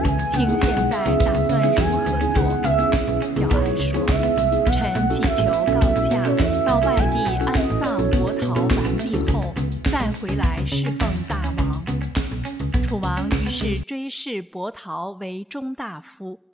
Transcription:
<<
  \new Staff \with { instrumentName = "Soft synth lead" } { \time 4/4 \key cis \minor \tempo 4 = 104 gis''8 fis''4 e''4. gis''4 | fis''8 e''4 r8 cis''8. cis''16 e''4 | fis''8 fis''8 e''4 e''8. cis''16 e''4 | gis''8 fis''8 dis''8 cis''4. r4 |
r1 | r1 | }
  \new Staff \with { instrumentName = "Tine electric piano" } { \time 4/4 \key cis \minor r8. <b dis' e' gis'>8. r16 <b cis' e' gis'>8. r16 <b dis' e' gis'>8. r16 <b dis' e' gis'>16~ | <b dis' e' gis'>8 r16 <b cis' e' gis'>8. r16 <b dis' e' gis'>8. r16 <b dis' e' gis'>8. r16 <b dis' e' gis'>16 | r8. <cis' e' fis' a'>8. r16 <cis' e' fis' a'>8. r16 <cis' e' fis' a'>8. r16 <cis' e' fis' a'>16~ | <cis' e' fis' a'>8 r16 <cis' e' fis' a'>8. r16 <cis' e' fis' a'>8. r16 <cis' e' fis' a'>8. r16 <cis' e' fis' a'>16 |
r1 | r1 | }
  \new Staff \with { instrumentName = "Clean electric guitar" } { \time 4/4 \key cis \minor cis'16 r16 b16 r8 gis16 r16 cis'16 b16 r8 cis'16 e'16 r8 cis'16 | cis'16 r16 b16 r8. cis'16 r16 b16 r8 cis'16 r16 b16 gis16 r16 | b16 r16 a16 r8 gis16 r16 cis'16 b16 r8 cis'16 e'16 r8 cis'16 | cis'16 r16 b16 r8. cis'16 r16 b16 r8 cis'16 r16 b16 a16 r16 |
cis'16 r16 b16 r8 gis16 r16 cis'16 b16 r8 cis'16 e'16 r8 cis'16 | cis'16 r16 b16 r8. cis'16 r16 b16 r8 cis'16 r16 b16 gis16 r16 | }
  \new Staff \with { instrumentName = "String machine" } { \clef bass \time 4/4 \key cis \minor << { b1~ | b1~ | b1~ | b1 |
r1 | r1 | } \\ { <cis e gis>1~ | <cis e gis>1 | <a e'>1~ | <a e'>1 |
r1 | r1 | } >> }
  \new Staff \with { instrumentName = "FM bass" } { \clef bass \time 4/4 \key cis \minor cis,8 cis,8 r16 b,,16 r16 cis,16 r16 cis,16 cis8 e,8 d,8 | cis,8 cis,8 r16 b,,16 r16 cis,16 b,,8 cis,8 cis,8 bis,,8 | b,,8 b,,8 r16 a,,16 r16 b,,16 r16 b,,16 b,8 e,8 bis,,8 | b,,8 b,,8 r16 a,,16 r16 b,,16 b,16 r16 b,16 b,16 b,16 b,,16 r16 d,16 |
cis,8 cis,8 r16 b,,16 r16 cis,16 r16 cis,16 cis8 e,8 d,8 | cis,8 cis,8 r16 b,,16 r16 cis,16 b,,8 cis,8 cis,8 bis,,8 | }
  \new DrumStaff \with { instrumentName = "Drums" } \drummode { \time 4/4 <hh bd>16 hh16 hh16 hh16 <hc bd sn>16 hh16 hh16 hh16 <hh bd>16 hh16 hh16 hh16 <hc bd sn>16 hh16 hh16 hh16 | <hh bd>16 hh16 hh16 hh16 <hc bd sn>16 hh16 hh16 hh16 <hh bd>16 hh16 hh16 hh16 <hc bd sn>16 hh16 hh16 hh16 | <hh bd>16 hh16 hh16 hh16 <hc bd sn>16 hh16 hh16 hh16 <hh bd>16 hh16 hh16 hh16 <hc bd sn>16 hh16 hh16 hh16 | <hh bd>16 hh16 hh16 hh16 <hc bd sn>16 hh16 hh16 hh16 <hh bd>16 hh16 hh16 hh16 <hc bd sn>16 hh16 hh16 hh16 |
<hh bd>16 hh16 hh16 hh16 <hc bd sn>16 hh16 hh16 hh16 <hh bd>16 hh16 hh16 hh16 <hc bd sn>16 hh16 hh16 hh16 | <hh bd>16 hh16 hh16 hh16 <hc bd sn>16 hh16 hh16 hh16 <hh bd>16 hh16 hh16 hh16 <hc bd sn>16 hh16 hh16 hh16 | }
>>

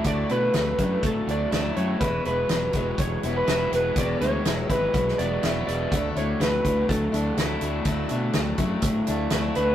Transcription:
<<
  \new Staff \with { instrumentName = "Electric slide guitar" } { \time 4/4 \key d \lydian \tempo 4 = 123 d''8 b'4. a'8 d''8 d''8 cis''8 | b'8 b'4. cis''8. b'8. b'8 | d''8 cis''4 b'4 d''4 d''8~ | d''8 cis''8 b'4 a'2~ |
a'2. r8 b'8 | }
  \new Staff \with { instrumentName = "Steel-string acoustic guitar" } { \time 4/4 \key d \lydian <d fis a d' e'>8 <a d' e'>8 <fis a d' e'>8 <a d' e'>4 <a d' e'>8 <fis a d' e'>4 | <e, b, fis gis b e'>8 <fis gis b e'>8 <fis gis b e'>8 <fis gis b e'>4 <fis gis b e'>8 <fis gis b e'>4 | <e, b, fis gis b e'>8 <fis gis b e'>8 <fis gis b e'>8 <fis gis b e'>4 <fis gis b e'>8 <fis gis b e'>4 | <d fis a d' e'>8 <a d' e'>8 <fis a d' e'>8 <a d' e'>4 <a d' e'>8 <fis a d' e'>4 |
<d fis a d' e'>8 <a d' e'>8 <fis a d' e'>8 <a d' e'>4 <a d' e'>8 <fis a d' e'>4 | }
  \new Staff \with { instrumentName = "Overdriven electric guitar" } { \clef bass \time 4/4 \key d \lydian <d fis a d' e'>8 a8 fis8 a8 fis8 d'8 e'8 a8 | e,8 gis8 fis8 gis8 fis8 b8 e'8 gis8 | e,8 gis8 fis8 gis8 fis8 b8 e'8 gis8 | d8 a8 fis8 a8 fis8 d'8 e'8 a8 |
d8 a8 fis8 a8 fis8 d'8 e'8 a8 | }
  \new Staff \with { instrumentName = "Fingered electric bass" } { \clef bass \time 4/4 \key d \lydian d,8 b,8 d,8 fis,8 a,8 d,8 d,8 fis,8 | e,,8 e,,8 e,,8 e,,8 e,,8 e,,8 e,,8 e,,8 | e,,8 d,8 e,,8 gis,,8 b,,8 e,,8 e,,8 e,,8 | d,8 d,8 d,8 d,8 d,8 d,8 d,8 d,8 |
d,8 b,8 d,8 fis,8 a,8 d,8 d,8 d,8 | }
  \new DrumStaff \with { instrumentName = "Drums" } \drummode { \time 4/4 <hh bd>8 hh8 <hh sn>8 <hh bd>8 <hh bd>8 hh8 <hh sn>8 hh8 | <hh bd>8 hh8 <hh sn>8 <hh bd>8 <hh bd>8 hh8 <hh sn>8 hh8 | <hh bd>8 hh8 <hh sn>8 <hh bd>8 <hh bd>16 sn16 hh8 <hh sn>8 hh8 | <hh bd>8 hh8 <hh sn>8 <hh bd>8 <hh bd>8 hh8 <hh sn>8 hh8 |
<hh bd>8 hh8 <hh sn>8 <hh bd>8 <hh bd>8 hh8 <hh sn>8 hh8 | }
>>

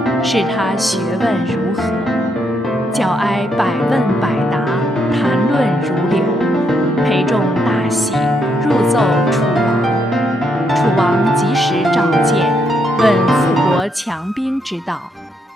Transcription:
<<
  \new Staff \with { instrumentName = "Grand piano" } { \time 12/8 \key f \mixolydian \tempo 4. = 70 << { e''16 f''16 g''16 e''16 d''16 c''4.~ c''16 f''8 e''8 d''8 c''8 e''8 f''8 | \key g \minor d''2. c''2. | a'2. bes'8. c''16 d''16 ees''16 f''8 g''8 f''8 | f''8 a''8 f''8 a''8 g''8 f''8 g''8 a''8 bes''16 c'''16 d'''8 c'''8 bes''8 | } \\ { c'8 bes8 a8 g8 c'8 bes8 a8 c'8 bes8 a4. | bes16 c'16 bes16 a16 g16 a16 bes8. d'16 ees'16 d'16 c'4. a16 bes16 c'16 d'16 c'16 bes16 | c'16 d'16 ees'16 d'16 c'16 a4.~ a16 d'8 bes8 a8 g8 bes8 c'8 | d'8 e'8 f'8 d'4. bes4. bes8 c'8 d'8 | } >> }
  \new Staff \with { instrumentName = "Grand piano" } { \clef bass \time 12/8 \key f \mixolydian c4. bes,8 a,8 g,8 f,8 a,8 bes,8 c8 d8 c8 | \key g \minor bes,8 d8 bes,8 d8 c8 bes,8 c8 d8 ees16 f16 g8 f8 ees8 | d8 c8 bes,8 a,8 d8 c8 bes,8 d8 c8 bes,4. | d16 e16 d16 c16 bes,16 c16 d8. e16 f16 e16 d4. bes,16 c16 d16 e16 d16 c16 | }
>>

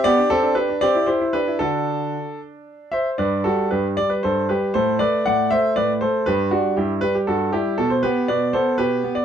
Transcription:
<<
  \new Staff \with { instrumentName = "Grand piano" } { \time 6/8 \key g \major \tempo 4. = 78 <g' d''>8 <c' a'>8 <d' b'>8 <g' d''>8 <e' c''>8 <d' b'>8 | <d' a'>2~ <d' a'>8 <c'' e''>8 | <b' d''>8 <fis' a'>8 <g' b'>8 d''16 b'16 <a' c''>8 <g' b'>8 | <a' c''>8 <b' d''>8 <d'' fis''>8 <c'' e''>8 <b' d''>8 <a' c''>8 |
<g' b'>8 <d' fis'>8 <e' g'>8 b'16 g'16 <fis' a'>8 <e' g'>8 | a'16 c''16 <g' b'>8 <b' d''>8 <a' c''>8 <g' b'>8. d''16 | }
  \new Staff \with { instrumentName = "Grand piano" } { \clef bass \time 6/8 \key g \major b16 d'16 g'16 d'16 g'16 d'16 c'16 e'16 g'16 e'16 g'16 e'16 | <d fis'>4. r4. | g,8 g8 g,8 g8 g,8 g8 | a,8 a8 a,8 a8 a,8 a8 |
g,8 g8 g,8 g8 g,8 g8 | b,8 b8 b,8 b8 b,8 b8 | }
>>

